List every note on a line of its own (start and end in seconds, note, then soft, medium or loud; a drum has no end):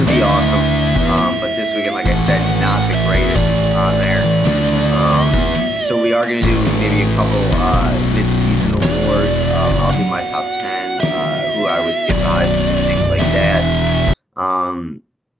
0.00 7.69 A3 medium
0.00 3.32 E4 medium
0.00 7.69 B4 loud
0.06 0.91 D2 medium
0.06 0.95 D3 medium
0.06 0.96 A3 medium
0.06 0.96 D4 loud
0.06 1.13 E5 medium
0.06 snare loud
0.06 ride loud
0.75 ride medium
0.96 1.16 E2 medium
0.96 1.16 E3 medium
0.96 1.17 B3 medium
0.96 kick loud
1.17 1.87 E5 loud
1.17 ride loud
1.85 2.97 F#5 loud
1.85 ride medium
2.05 3.11 A1 loud
2.05 3.14 A2 medium
2.05 3.14 E3 medium
2.05 3.14 A3 loud
2.05 kick loud
2.27 snare loud
2.27 ride loud
2.94 3.35 E5 medium
2.94 ride medium
3.14 3.34 E2 loud
3.14 3.35 E3 medium
3.14 3.35 B3 medium
3.14 kick loud
3.35 4.20 A1 loud
3.35 4.23 A2 medium
3.35 4.24 E3 medium
3.35 4.24 A3 loud
3.35 14.14 F#4 medium
3.35 4.03 D5 medium
3.35 kick loud
3.35 ride loud
4.03 5.14 D5 medium
4.03 ride medium
4.23 4.43 A1 medium
4.23 4.45 A2 medium
4.23 4.45 E3 medium
4.44 5.29 D2 medium
4.44 5.32 D3 medium
4.44 5.33 A3 medium
4.44 5.33 D4 medium
4.44 snare loud
4.44 ride loud
5.13 5.86 E5 medium
5.13 ride medium
5.33 5.53 E2 medium
5.33 5.53 E3 medium
5.33 5.54 B3 medium
5.33 kick loud
5.55 ride loud
5.86 6.19 D5 medium
6.23 ride medium
6.42 7.48 A1 medium
6.42 7.51 A2 medium
6.42 7.51 E3 medium
6.42 7.51 A3 medium
6.42 kick loud
6.65 snare loud
6.65 ride medium
7.32 ride medium
7.52 7.72 E2 medium
7.52 7.72 E3 medium
7.52 7.72 B3 medium
7.52 kick loud
7.73 8.57 B0 loud
7.73 8.60 B1 medium
7.73 8.61 F#2 loud
7.73 8.61 B2 loud
7.73 14.14 B3 medium
7.73 12.06 D5 loud
7.73 kick loud
7.73 ride loud
8.41 ride medium
8.61 8.81 B0 medium
8.61 8.81 B1 medium
8.61 8.82 F#2 medium
8.82 9.66 E1 medium
8.82 9.69 E2 medium
8.82 9.69 B2 medium
8.82 9.70 E3 loud
8.82 9.90 D5 medium
8.82 snare loud
8.82 ride medium
9.50 ride medium
9.71 9.90 F#1 medium
9.71 9.91 F#2 medium
9.71 9.91 C#3 medium
9.71 kick medium
9.91 10.96 F#5 loud
9.91 ride medium
10.60 ride medium
11.00 12.13 E5 loud
11.00 snare loud
11.00 ride loud
11.69 ride medium
12.10 12.94 B0 medium
12.10 12.97 B1 medium
12.10 12.98 F#2 loud
12.10 12.98 B2 medium
12.10 13.23 D5 medium
12.10 14.14 D5 medium
12.10 kick loud
12.10 ride loud
12.78 ride medium
12.98 13.18 B0 medium
12.98 13.19 B1 medium
12.98 13.20 F#2 medium
13.18 14.03 E1 medium
13.18 14.06 E2 loud
13.18 14.07 B2 medium
13.18 14.07 E3 medium
13.18 14.14 E5 medium
13.18 snare loud
13.18 ride medium
13.87 ride medium
14.08 14.14 F#1 medium
14.08 14.14 F#2 medium
14.08 14.14 C#3 medium
14.08 kick loud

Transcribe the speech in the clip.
to be awesome. Um, but this weekend, like I said, not the greatest on there. Um, so we are going to do maybe a couple uh, mid-season awards. Um, I'll do my top ten, uh, who I would give the Heisman to, things like that. Um,